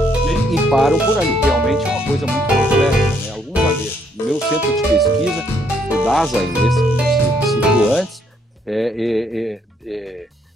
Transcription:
0.00 0.32 E1 medium
0.00 0.13 E5 medium
0.14 0.56 B4 medium
0.14 high conga soft
0.35 1.36 A1 loud
0.35 cowbell medium
0.35 high conga medium
0.35 short guiro medium
0.57 0.98 G#4 medium
0.57 high conga medium
0.57 short guiro medium
0.78 cowbell loud
0.78 high conga soft
0.78 long guiro medium
0.99 1.21 E5 medium
0.99 cowbell medium
0.99 high conga soft
1.21 1.42 A4 medium
1.21 cowbell medium
1.21 high conga medium
1.21 short guiro medium
1.42 2.02 D2 medium
1.42 1.84 D4 medium
1.42 high conga soft
1.42 short guiro medium
1.63 cowbell loud
1.63 high conga soft
1.63 low conga medium
1.63 long guiro medium
1.85 2.27 F#4 medium
1.85 high conga soft
1.85 low conga medium
2.06 2.46 G1 medium
2.06 cowbell medium
2.06 high conga medium
2.06 short guiro medium
2.28 2.49 D4 medium
2.28 high conga medium
2.28 short guiro medium
2.49 2.65 G1 medium
2.49 2.63 F4 medium
2.49 2.63 G4 medium
2.49 2.63 B4 medium
2.49 cowbell loud
2.49 high conga medium
2.49 long guiro loud
2.70 2.86 G1 loud
2.70 2.85 F4 medium
2.70 2.85 G4 loud
2.70 2.85 B4 medium
2.70 cowbell loud
2.70 high conga loud
2.70 long guiro loud
2.90 3.08 G1 loud
2.90 3.06 F4 loud
2.90 3.06 G4 loud
2.90 3.06 B4 medium
2.90 cowbell loud
2.90 high conga loud
2.90 long guiro loud
3.55 3.72 E2 loud
3.55 3.70 E4 medium
3.55 3.70 A4 loud
3.55 3.70 B4 loud
3.55 cowbell loud
3.55 high conga loud
3.55 long guiro loud
4.20 cowbell loud
4.20 high conga soft
4.20 long guiro medium
4.41 4.62 E4 medium
4.41 cowbell medium
4.41 high conga soft
4.62 4.84 G#4 medium
4.62 cowbell medium
4.62 high conga medium
4.62 short guiro medium
4.84 5.44 D2 medium
4.84 5.26 D5 medium
4.84 short guiro medium
5.05 cowbell loud
5.05 high conga soft
5.05 low conga medium
5.05 long guiro medium
5.27 5.69 F#4 medium
5.27 high conga soft
5.48 6.49 G1 medium
5.48 cowbell medium
5.48 high conga medium
5.48 short guiro medium
5.69 5.91 G4 medium
5.69 short guiro medium
5.90 6.33 D4 medium
5.90 cowbell loud
5.90 high conga soft
5.90 long guiro medium
6.12 high conga soft
6.34 6.55 F4 medium
6.34 cowbell medium
6.34 high conga loud
6.34 short guiro medium
6.55 7.16 E1 loud
6.55 6.97 B4 medium
6.55 cowbell medium
6.55 short guiro medium
6.77 cowbell loud
6.77 high conga soft
6.77 long guiro medium
6.98 7.40 D4 medium
6.98 high conga soft
7.19 7.58 A1 medium
7.19 cowbell medium
7.19 high conga loud
7.19 short guiro medium
7.41 7.62 G#4 medium
7.41 high conga medium
7.41 short guiro medium
7.62 7.83 A1 medium
7.62 7.83 A3 medium
7.62 7.83 E4 medium
7.62 7.83 G#4 medium
7.62 low bongo loud
7.62 low conga loud
7.62 long guiro medium

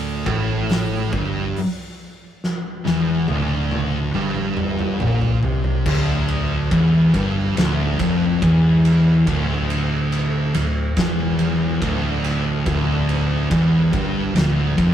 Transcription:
0.00 0.22 D1 medium
0.00 0.25 D2 loud
0.26 1.09 A1 medium
0.26 1.11 A2 loud
0.26 kick loud
0.69 snare loud
0.69 open hi-hat medium
1.13 1.53 G1 loud
1.13 1.55 G2 loud
1.13 kick loud
1.56 open hi-hat medium
2.44 snare medium
2.85 3.25 E1 medium
2.85 3.27 E2 loud
2.85 snare medium
3.28 4.10 D1 medium
3.28 4.13 D2 loud
3.28 high tom medium
3.71 high tom medium
4.14 4.96 G1 loud
4.14 4.99 G2 loud
4.14 mid tom medium
4.36 mid tom medium
4.57 mid tom medium
4.79 mid tom medium
5.00 5.40 A#1 loud
5.00 5.42 A#2 medium
5.00 mid tom medium
5.22 floor tom medium
5.43 5.83 C2 medium
5.43 5.85 C3 loud
5.43 floor tom medium
5.64 floor tom medium
5.86 6.67 D1 loud
5.86 6.70 D2 loud
5.86 kick loud
5.86 crash loud
6.28 ride medium
6.71 7.11 E1 medium
6.71 7.12 E2 loud
6.71 kick loud
6.71 ride loud
7.14 7.54 G1 loud
7.14 7.56 G2 loud
7.14 kick loud
7.14 ride medium
7.56 7.96 D1 loud
7.56 7.98 D2 loud
7.56 snare loud
7.56 ride loud
7.99 8.39 F1 loud
7.99 8.41 F2 loud
7.99 kick loud
7.99 ride medium
8.42 9.23 E1 loud
8.42 9.26 E2 loud
8.42 kick loud
8.42 ride loud
8.85 ride medium
9.27 10.51 D1 loud
9.27 10.53 D2 loud
9.27 kick loud
9.27 ride loud
9.70 ride medium
10.12 ride medium
10.54 10.94 D1 medium
10.54 10.89 D2 medium
10.54 ride medium
10.97 11.78 E1 loud
10.97 11.80 E2 loud
10.97 kick loud
10.97 snare loud
10.97 ride loud
11.39 ride medium
11.81 12.62 D1 medium
11.81 12.65 D2 loud
11.81 kick medium
11.81 ride loud
12.24 ride medium
12.66 13.47 D1 loud
12.66 13.49 D2 loud
12.66 kick loud
12.66 ride medium
13.09 ride medium
13.51 13.90 E1 medium
13.51 13.92 E2 loud
13.51 kick loud
13.51 ride loud
13.93 14.33 G1 loud
13.93 14.34 G2 loud
13.93 kick loud
13.93 ride medium
14.35 14.75 D1 loud
14.35 14.76 D2 loud
14.35 snare loud
14.35 ride loud
14.77 14.93 F1 loud
14.77 14.93 F2 loud
14.77 kick loud
14.77 ride medium

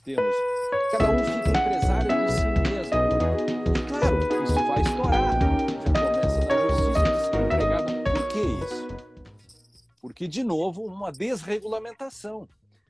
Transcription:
0.18 0.74 B4 medium
0.72 1.01 C#5 medium
1.00 1.14 C#2 loud
1.00 1.77 B3 medium
1.00 1.77 C#4 medium
1.00 1.78 E4 medium
1.00 1.78 G#4 medium
1.00 1.57 E5 medium
1.00 kick loud
1.00 closed hi-hat medium
1.18 closed hi-hat medium
1.27 snare medium
1.27 closed hi-hat medium
1.45 1.53 C#2 medium
1.45 kick medium
1.45 closed hi-hat soft
1.54 2.12 F#5 loud
1.54 snare loud
1.54 clap medium
1.54 closed hi-hat medium
1.73 closed hi-hat medium
1.82 2.03 B1 medium
1.82 kick medium
1.82 closed hi-hat medium
2.01 closed hi-hat medium
2.09 2.66 B3 medium
2.09 2.67 C#4 medium
2.09 2.67 E4 medium
2.09 2.67 G#4 medium
2.09 2.95 E5 medium
2.09 closed hi-hat medium
2.28 2.36 B1 medium
2.28 closed hi-hat soft
2.38 kick loud
2.38 closed hi-hat medium
2.56 2.63 C#2 medium
2.56 kick medium
2.56 closed hi-hat soft
2.65 snare loud
2.65 clap medium
2.65 closed hi-hat medium
2.84 closed hi-hat soft
2.92 3.06 B1 medium
2.92 3.14 B3 medium
2.92 3.14 D#4 medium
2.92 3.14 E4 medium
2.92 3.15 G#4 medium
2.92 4.06 D#5 loud
2.92 closed hi-hat medium
3.11 3.18 B1 medium
3.11 closed hi-hat soft
3.20 3.34 E2 loud
3.20 3.97 B3 medium
3.20 3.98 D#4 medium
3.20 3.98 F#4 medium
3.20 3.98 G#4 medium
3.20 closed hi-hat medium
3.39 closed hi-hat soft
3.48 snare medium
3.48 closed hi-hat medium
3.66 3.73 E2 medium
3.66 kick medium
3.66 closed hi-hat soft
3.75 snare loud
3.75 clap medium
3.75 closed hi-hat medium
3.94 closed hi-hat medium
4.02 4.23 D#2 loud
4.02 4.59 B4 medium
4.02 kick medium
4.02 closed hi-hat medium
4.22 closed hi-hat medium
4.30 4.87 B3 medium
4.30 4.87 D#4 medium
4.30 4.87 F#4 medium
4.30 4.87 G#4 medium
4.30 closed hi-hat medium
4.49 4.56 D#2 medium
4.49 closed hi-hat soft
4.57 5.14 G#5 loud
4.57 closed hi-hat medium
4.76 4.83 E2 medium
4.76 kick medium
4.76 closed hi-hat soft
4.86 snare loud
4.86 clap medium
4.86 closed hi-hat medium
5.04 5.11 E2 medium
5.04 kick medium
5.04 closed hi-hat soft
5.12 5.27 G#1 medium
5.12 5.34 B3 medium
5.12 5.35 D#4 medium
5.12 5.35 F#4 medium
5.12 5.35 B4 medium
5.12 5.64 G5 loud
5.12 closed hi-hat medium
5.31 5.38 A#1 medium
5.31 closed hi-hat soft
5.41 5.54 D#2 loud
5.41 6.18 C#4 medium
5.41 6.18 D#4 medium
5.41 6.18 G4 medium
5.41 6.18 A#4 medium
5.41 kick loud
5.41 closed hi-hat medium
5.59 closed hi-hat medium
5.68 snare medium
5.68 closed hi-hat medium
5.86 5.93 D#2 medium
5.86 kick medium
5.86 closed hi-hat medium
5.94 6.52 D#5 loud
5.94 snare loud
5.94 clap medium
5.94 closed hi-hat medium
6.14 closed hi-hat medium
6.23 6.43 C#2 loud
6.23 kick medium
6.23 closed hi-hat medium
6.41 closed hi-hat medium
6.50 7.07 C#4 medium
6.50 7.07 D#4 medium
6.50 7.07 G4 medium
6.50 7.07 A#4 medium
6.50 6.97 C#5 loud
6.50 closed hi-hat medium
6.69 6.76 C#2 medium
6.69 closed hi-hat soft
6.78 kick loud
6.78 closed hi-hat medium
6.95 7.03 D#2 loud
6.95 7.53 D#5 loud
6.95 kick medium
6.95 closed hi-hat soft
7.05 snare loud
7.05 clap medium
7.05 closed hi-hat medium
7.24 closed hi-hat medium
7.33 7.47 G#1 loud
7.33 7.42 A#3 medium
7.33 8.23 D#4 medium
7.33 8.23 F#4 medium
7.33 8.23 A#4 medium
7.33 closed hi-hat medium
7.39 8.26 B3 medium
7.50 7.58 D#2 medium
7.50 7.55 E5 loud
7.50 closed hi-hat soft
7.60 7.74 G#1 loud
7.60 8.07 D#5 loud
7.60 closed hi-hat medium
7.79 closed hi-hat medium
7.88 snare medium
7.88 closed hi-hat medium
8.06 8.13 G#1 medium
8.06 8.63 C#5 loud
8.06 kick medium
8.06 closed hi-hat medium
8.16 snare loud
8.16 clap medium
8.16 closed hi-hat medium
8.34 closed hi-hat medium
8.43 8.64 F#1 loud
8.43 kick medium
8.43 closed hi-hat medium
8.61 9.40 B4 medium
8.61 closed hi-hat medium
8.71 9.27 B3 medium
8.71 9.27 D#4 medium
8.71 9.27 F#4 medium
8.71 9.28 B4 medium
8.71 closed hi-hat medium
8.89 8.96 F#1 medium
8.89 closed hi-hat soft
8.99 closed hi-hat medium
9.17 9.24 G#1 medium
9.17 kick medium
9.17 closed hi-hat soft
9.26 9.40 G#2 loud
9.26 snare loud
9.26 clap medium
9.26 closed hi-hat medium
9.44 9.51 F#2 medium
9.44 kick medium
9.44 closed hi-hat medium
9.53 9.75 B3 medium
9.53 9.75 D#4 medium
9.53 9.75 F#4 medium
9.53 9.76 A#4 medium
9.53 closed hi-hat medium
9.72 9.79 D#2 loud
9.72 closed hi-hat soft

